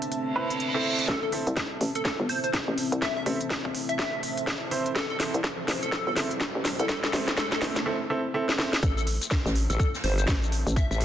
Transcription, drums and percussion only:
0.02 closed hi-hat medium
0.12 closed hi-hat medium
0.50 closed hi-hat medium
0.60 closed hi-hat medium
0.99 closed hi-hat medium
1.08 kick loud
1.08 snare soft
1.08 closed hi-hat medium
1.32 open hi-hat loud
1.47 closed hi-hat medium
1.57 kick loud
1.57 snare medium
1.57 closed hi-hat medium
1.81 open hi-hat loud
1.95 closed hi-hat medium
2.05 kick loud
2.05 snare medium
2.05 closed hi-hat medium
2.29 open hi-hat loud
2.44 closed hi-hat medium
2.53 kick loud
2.53 snare medium
2.53 closed hi-hat medium
2.78 open hi-hat loud
2.92 closed hi-hat medium
3.02 kick loud
3.02 snare medium
3.02 closed hi-hat medium
3.26 open hi-hat loud
3.41 closed hi-hat medium
3.50 kick loud
3.50 snare medium
3.50 closed hi-hat medium
3.65 kick medium
3.75 open hi-hat loud
3.89 closed hi-hat medium
3.99 kick loud
3.99 snare medium
3.99 closed hi-hat medium
4.23 open hi-hat loud
4.37 closed hi-hat medium
4.47 kick loud
4.47 snare medium
4.47 closed hi-hat medium
4.71 open hi-hat loud
4.86 closed hi-hat medium
4.96 kick loud
4.96 snare medium
4.96 closed hi-hat medium
5.20 snare medium
5.20 open hi-hat loud
5.34 closed hi-hat medium
5.44 kick loud
5.44 snare medium
5.44 closed hi-hat medium
5.68 snare medium
5.68 open hi-hat loud
5.83 closed hi-hat medium
5.92 kick loud
5.92 snare medium
5.92 closed hi-hat medium
6.16 snare medium
6.16 open hi-hat loud
6.31 closed hi-hat medium
6.41 kick loud
6.41 snare medium
6.41 closed hi-hat soft
6.65 snare medium
6.65 open hi-hat loud
6.79 closed hi-hat medium
6.89 kick loud
6.89 snare loud
6.89 closed hi-hat medium
7.04 snare medium
7.13 snare medium
7.13 open hi-hat loud
7.28 snare medium
7.28 closed hi-hat medium
7.38 kick loud
7.38 snare loud
7.38 closed hi-hat medium
7.52 kick medium
7.52 snare medium
7.62 snare loud
7.62 open hi-hat loud
7.76 snare medium
7.76 closed hi-hat medium
8.49 snare medium
8.59 snare medium
8.73 snare medium
8.83 kick loud
8.83 closed hi-hat medium
8.83 shaker medium
8.97 closed hi-hat soft
8.97 shaker soft
9.07 closed hi-hat medium
9.07 open hi-hat loud
9.22 closed hi-hat medium
9.22 shaker medium
9.31 kick loud
9.31 snare loud
9.31 closed hi-hat medium
9.31 shaker medium
9.46 snare medium
9.46 shaker soft
9.55 closed hi-hat medium
9.55 open hi-hat loud
9.70 closed hi-hat medium
9.70 shaker medium
9.79 kick loud
9.79 closed hi-hat medium
9.79 shaker medium
9.95 snare soft
9.95 shaker soft
10.04 snare soft
10.04 closed hi-hat medium
10.04 open hi-hat loud
10.18 closed hi-hat medium
10.18 shaker medium
10.27 kick loud
10.27 snare loud
10.27 closed hi-hat medium
10.27 shaker medium
10.43 shaker soft
10.52 closed hi-hat medium
10.52 open hi-hat loud
10.67 closed hi-hat medium
10.67 shaker medium
10.76 kick loud
10.76 closed hi-hat medium
10.76 shaker medium
10.92 shaker soft
11.00 closed hi-hat medium
11.00 open hi-hat loud

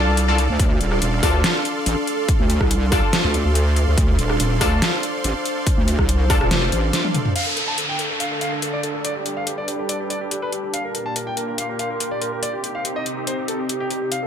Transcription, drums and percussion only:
0.17 closed hi-hat medium
0.38 closed hi-hat medium
0.60 kick loud
0.60 closed hi-hat medium
0.81 closed hi-hat medium
0.92 cross-stick medium
1.02 closed hi-hat medium
1.23 kick medium
1.23 cross-stick medium
1.23 open hi-hat medium
1.44 snare loud
1.44 closed hi-hat medium
1.65 closed hi-hat medium
1.86 closed hi-hat medium
2.07 closed hi-hat soft
2.29 kick loud
2.29 closed hi-hat medium
2.50 closed hi-hat medium
2.61 kick medium
2.61 cross-stick medium
2.71 closed hi-hat medium
2.92 kick loud
2.92 cross-stick medium
2.92 open hi-hat medium
3.13 snare loud
3.13 closed hi-hat medium
3.34 closed hi-hat medium
3.55 closed hi-hat medium
3.76 closed hi-hat medium
3.98 kick loud
3.98 closed hi-hat medium
4.19 closed hi-hat medium
4.30 cross-stick medium
4.40 closed hi-hat medium
4.61 kick medium
4.61 cross-stick medium
4.61 open hi-hat loud
4.82 snare loud
4.82 closed hi-hat medium
5.03 closed hi-hat medium
5.24 closed hi-hat medium
5.45 closed hi-hat medium
5.67 kick loud
5.67 closed hi-hat medium
5.88 closed hi-hat medium
5.99 kick medium
5.99 cross-stick medium
6.09 closed hi-hat medium
6.30 kick loud
6.30 cross-stick medium
6.30 open hi-hat loud
6.41 cross-stick medium
6.51 snare loud
6.51 closed hi-hat medium
6.72 closed hi-hat medium
6.93 snare medium
6.93 closed hi-hat medium
7.04 high tom medium
7.14 closed hi-hat medium
7.14 mid tom medium
7.25 mid tom medium
7.36 closed hi-hat medium
7.36 crash medium
7.57 closed hi-hat soft
7.78 closed hi-hat medium
7.99 closed hi-hat soft
8.20 closed hi-hat medium
8.41 closed hi-hat medium
8.62 closed hi-hat medium
8.83 closed hi-hat soft
9.05 closed hi-hat medium
9.26 closed hi-hat soft
9.47 closed hi-hat medium
9.68 closed hi-hat soft
9.89 closed hi-hat medium
10.10 closed hi-hat medium
10.31 closed hi-hat medium
10.52 closed hi-hat medium
10.74 closed hi-hat medium
10.95 closed hi-hat medium
11.16 closed hi-hat medium
11.37 closed hi-hat medium
11.58 closed hi-hat medium
11.79 closed hi-hat medium
12.00 closed hi-hat medium
12.22 closed hi-hat soft
12.43 closed hi-hat medium
12.64 closed hi-hat soft
12.85 closed hi-hat medium
13.06 closed hi-hat soft
13.27 closed hi-hat medium
13.48 closed hi-hat soft
13.69 closed hi-hat medium
13.90 closed hi-hat soft
14.12 closed hi-hat medium

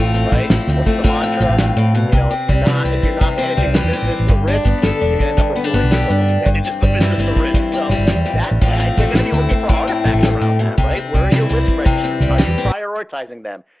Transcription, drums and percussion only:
0.14 closed hi-hat soft
0.32 kick medium
0.32 closed hi-hat soft
0.50 snare medium
0.50 closed hi-hat medium
0.69 closed hi-hat soft
0.87 kick medium
0.87 closed hi-hat soft
1.05 kick medium
1.05 closed hi-hat medium
1.22 closed hi-hat soft
1.41 closed hi-hat soft
1.59 snare medium
1.59 closed hi-hat medium
1.77 closed hi-hat soft
1.95 closed hi-hat soft
2.12 kick medium
2.12 closed hi-hat medium
2.31 closed hi-hat soft
2.49 kick medium
2.49 closed hi-hat soft
2.67 snare medium
2.67 closed hi-hat medium
2.85 closed hi-hat soft
3.03 kick medium
3.03 closed hi-hat soft
3.21 kick medium
3.21 closed hi-hat medium
3.39 closed hi-hat soft
3.57 closed hi-hat soft
3.75 snare medium
3.75 closed hi-hat medium
3.94 closed hi-hat soft
4.11 closed hi-hat soft
4.29 kick medium
4.29 closed hi-hat medium
4.47 closed hi-hat soft
4.65 kick medium
4.65 closed hi-hat soft
4.83 snare medium
4.83 closed hi-hat medium
5.02 closed hi-hat soft
5.20 kick medium
5.20 closed hi-hat soft
5.38 kick medium
5.38 closed hi-hat medium
5.57 closed hi-hat soft
5.74 closed hi-hat medium
5.92 snare medium
5.92 closed hi-hat medium
6.10 closed hi-hat soft
6.28 closed hi-hat soft
6.46 kick medium
6.46 closed hi-hat medium
6.65 closed hi-hat soft
6.83 kick medium
6.83 closed hi-hat soft
7.01 snare medium
7.01 closed hi-hat medium
7.19 closed hi-hat soft
7.36 kick medium
7.36 closed hi-hat soft
7.54 kick medium
7.54 closed hi-hat medium
7.72 closed hi-hat soft
7.90 snare soft
7.90 closed hi-hat soft
8.08 snare medium
8.08 closed hi-hat medium
8.26 closed hi-hat medium
8.44 closed hi-hat soft
8.62 kick medium
8.62 closed hi-hat medium
8.80 closed hi-hat soft
8.97 kick medium
8.97 closed hi-hat soft
9.15 snare medium
9.15 closed hi-hat medium
9.33 closed hi-hat soft
9.51 kick medium
9.51 closed hi-hat soft
9.69 kick medium
9.69 closed hi-hat medium
9.87 closed hi-hat soft
10.05 closed hi-hat soft
10.23 snare medium
10.23 closed hi-hat medium
10.42 closed hi-hat soft
10.60 closed hi-hat soft
10.78 kick medium
10.78 closed hi-hat medium
10.96 closed hi-hat soft
11.14 kick medium
11.14 closed hi-hat soft
11.32 snare medium
11.32 closed hi-hat medium
11.51 closed hi-hat soft
11.68 kick medium
11.68 closed hi-hat medium
11.86 kick medium
11.86 closed hi-hat medium
12.04 closed hi-hat medium
12.22 closed hi-hat soft
12.40 snare medium
12.40 closed hi-hat medium
12.58 closed hi-hat soft

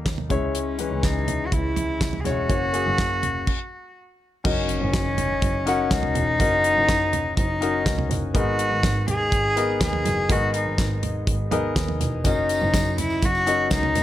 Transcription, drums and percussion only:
0.06 kick loud
0.06 snare loud
0.06 clap medium
0.06 closed hi-hat medium
0.18 floor tom medium
0.30 kick medium
0.30 closed hi-hat medium
0.30 floor tom soft
0.55 closed hi-hat medium
0.79 closed hi-hat medium
1.03 kick loud
1.03 snare medium
1.03 clap medium
1.03 closed hi-hat medium
1.28 closed hi-hat medium
1.28 floor tom medium
1.52 kick loud
1.52 closed hi-hat medium
1.76 closed hi-hat medium
1.76 floor tom medium
2.01 kick loud
2.01 snare loud
2.01 clap medium
2.01 closed hi-hat medium
2.13 floor tom medium
2.25 snare soft
2.25 closed hi-hat medium
2.25 floor tom soft
2.50 kick loud
2.50 closed hi-hat medium
2.74 closed hi-hat medium
2.98 kick loud
2.98 snare medium
2.98 clap medium
2.98 closed hi-hat medium
3.23 closed hi-hat medium
3.23 floor tom medium
3.47 kick loud
3.47 crash medium
4.45 kick loud
4.45 crash loud
4.69 closed hi-hat medium
4.94 kick loud
4.94 snare loud
4.94 clap medium
4.94 closed hi-hat medium
5.18 closed hi-hat medium
5.18 floor tom medium
5.42 kick loud
5.42 closed hi-hat medium
5.67 closed hi-hat medium
5.91 kick loud
5.91 snare loud
5.91 clap medium
5.91 closed hi-hat medium
6.03 floor tom medium
6.15 closed hi-hat medium
6.15 floor tom medium
6.40 kick loud
6.40 closed hi-hat medium
6.64 closed hi-hat medium
6.89 kick loud
6.89 snare loud
6.89 clap medium
6.89 closed hi-hat medium
7.13 closed hi-hat medium
7.13 floor tom medium
7.37 kick loud
7.37 closed hi-hat medium
7.62 closed hi-hat medium
7.86 kick loud
7.86 snare loud
7.86 clap medium
7.86 closed hi-hat medium
7.99 floor tom medium
8.11 snare soft
8.11 closed hi-hat medium
8.11 floor tom medium
8.35 kick loud
8.35 closed hi-hat medium
8.59 closed hi-hat medium
8.83 kick loud
8.83 snare loud
8.83 clap medium
8.83 closed hi-hat medium
9.08 closed hi-hat medium
9.08 floor tom medium
9.32 kick loud
9.32 closed hi-hat medium
9.57 closed hi-hat medium
9.81 kick loud
9.81 snare loud
9.81 clap medium
9.81 closed hi-hat medium
9.93 floor tom medium
10.05 snare soft
10.05 closed hi-hat medium
10.05 floor tom medium
10.30 kick loud
10.30 closed hi-hat medium
10.54 closed hi-hat medium
10.78 kick loud
10.78 snare loud
10.78 clap medium
10.78 closed hi-hat medium
11.03 closed hi-hat medium
11.03 floor tom medium
11.27 kick loud
11.27 closed hi-hat medium
11.51 closed hi-hat medium
11.51 floor tom medium
11.76 kick loud
11.76 snare loud
11.76 clap medium
11.76 closed hi-hat medium
11.88 floor tom medium
12.01 snare soft
12.01 closed hi-hat medium
12.01 floor tom medium
12.24 kick loud
12.24 closed hi-hat medium
12.24 tambourine medium
12.49 closed hi-hat medium
12.49 tambourine soft
12.61 tambourine soft
12.74 kick loud
12.74 snare loud
12.74 clap medium
12.74 closed hi-hat medium
12.74 tambourine medium
12.98 closed hi-hat medium
12.98 floor tom medium
12.98 tambourine soft
13.10 tambourine soft
13.22 kick loud
13.22 closed hi-hat medium
13.22 tambourine soft
13.35 tambourine soft
13.46 closed hi-hat medium
13.46 tambourine medium
13.71 kick loud
13.71 snare loud
13.71 clap medium
13.71 closed hi-hat medium
13.71 tambourine medium
13.83 floor tom medium
13.95 snare soft
13.95 closed hi-hat medium
13.95 floor tom medium
13.95 tambourine soft

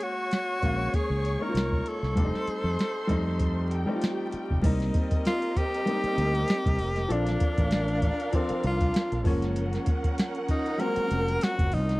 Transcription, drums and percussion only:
0.00 closed hi-hat medium
0.31 snare medium
0.31 closed hi-hat medium
0.62 kick medium
0.62 closed hi-hat medium
0.94 kick medium
0.94 closed hi-hat medium
1.25 closed hi-hat medium
1.55 snare loud
1.55 closed hi-hat medium
1.72 kick medium
1.86 closed hi-hat medium
2.04 snare soft
2.17 kick loud
2.17 closed hi-hat medium
2.35 snare soft
2.47 closed hi-hat medium
2.79 snare medium
2.79 closed hi-hat medium
3.09 kick medium
3.09 closed hi-hat medium
3.40 kick medium
3.40 closed hi-hat medium
3.71 closed hi-hat medium
4.01 snare loud
4.01 closed hi-hat medium
4.32 closed hi-hat medium
4.50 kick medium
4.64 kick loud
4.64 closed hi-hat medium
4.64 crash medium
4.80 snare soft
4.80 closed hi-hat medium
4.94 kick medium
4.94 closed hi-hat medium
5.11 kick medium
5.11 closed hi-hat medium
5.25 snare loud
5.25 closed hi-hat medium
5.42 closed hi-hat medium
5.56 kick medium
5.56 closed hi-hat medium
5.74 closed hi-hat medium
5.87 closed hi-hat medium
6.04 closed hi-hat medium
6.18 closed hi-hat medium
6.35 closed hi-hat soft
6.48 snare loud
6.48 closed hi-hat medium
6.66 kick medium
6.66 closed hi-hat medium
6.79 open hi-hat medium
6.96 snare soft
6.96 closed hi-hat soft
7.10 closed hi-hat medium
7.26 snare soft
7.26 closed hi-hat medium
7.40 kick medium
7.40 closed hi-hat medium
7.58 kick medium
7.58 closed hi-hat medium
7.71 snare loud
7.71 closed hi-hat medium
7.88 closed hi-hat medium
8.02 kick medium
8.02 closed hi-hat medium
8.20 closed hi-hat soft
8.33 kick medium
8.33 closed hi-hat medium
8.49 closed hi-hat medium
8.64 closed hi-hat medium
8.81 kick medium
8.81 closed hi-hat soft
8.94 snare loud
8.94 closed hi-hat medium
9.12 closed hi-hat medium
9.25 kick loud
9.25 open hi-hat medium
9.42 snare soft
9.42 closed hi-hat soft
9.56 closed hi-hat medium
9.73 snare soft
9.73 closed hi-hat medium
9.86 kick medium
9.86 closed hi-hat medium
10.04 kick medium
10.04 closed hi-hat medium
10.18 snare loud
10.18 closed hi-hat medium
10.35 closed hi-hat medium
10.49 kick medium
10.49 closed hi-hat medium
10.66 closed hi-hat medium
10.80 closed hi-hat medium
10.96 closed hi-hat medium
11.11 closed hi-hat medium
11.28 closed hi-hat soft
11.41 snare loud
11.41 closed hi-hat medium
11.58 kick medium
11.58 closed hi-hat medium
11.72 open hi-hat medium
11.89 snare soft
11.89 closed hi-hat soft

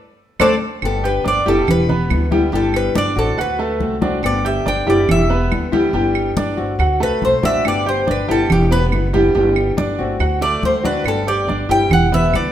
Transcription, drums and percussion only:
0.40 cowbell loud
0.40 high conga medium
0.40 claves medium
0.82 high conga soft
0.82 claves medium
1.04 high conga soft
1.26 high conga medium
1.47 high conga soft
1.68 high conga soft
1.68 low conga medium
1.68 claves medium
1.89 high conga soft
1.89 low conga medium
2.10 high conga medium
2.10 claves medium
2.32 high conga medium
2.53 high conga soft
2.74 high conga soft
2.74 claves medium
2.95 high conga medium
3.17 high conga soft
3.38 high conga soft
3.38 claves medium
3.59 high conga soft
3.80 high conga medium
4.02 high conga medium
4.24 high conga soft
4.24 claves medium
4.45 high conga soft
4.67 high conga medium
4.88 high conga soft
5.09 high conga soft
5.09 low conga medium
5.09 claves medium
5.30 high conga soft
5.52 high conga medium
5.52 claves medium
5.73 high conga medium
5.94 high conga soft
6.15 high conga soft
6.15 claves medium
6.37 high conga loud
6.58 high conga soft
6.79 high conga soft
6.79 claves medium
7.01 high conga soft
7.22 high conga medium
7.43 high conga medium
7.65 high conga soft
7.65 claves medium
7.87 high conga soft
8.08 high conga medium
8.29 high conga soft
8.50 high conga soft
8.50 low conga medium
8.50 claves medium
8.72 high conga soft
8.92 high conga medium
8.92 claves medium
9.14 high conga medium
9.35 high conga soft
9.56 high conga soft
9.56 claves medium
9.78 high conga loud
9.99 high conga soft
10.20 high conga soft
10.20 claves medium
10.42 high conga soft
10.63 high conga medium
10.85 high conga medium
11.06 high conga soft
11.06 claves medium
11.27 high conga soft
11.49 high conga medium
11.70 high conga soft
11.91 high conga soft
11.91 low conga medium
11.91 claves medium
12.13 high conga soft
12.13 low conga medium
12.34 high conga medium
12.34 claves medium

